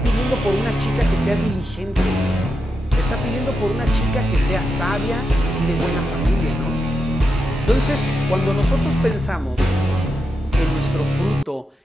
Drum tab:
CC |x-------|--------|x-------|
HH |--o-o-o-|o-o-o-o-|--o-o-o-|
SD |----o---|----o---|----o---|
BD |o-o-o-o-|oo-o-o-o|o-o-o-o-|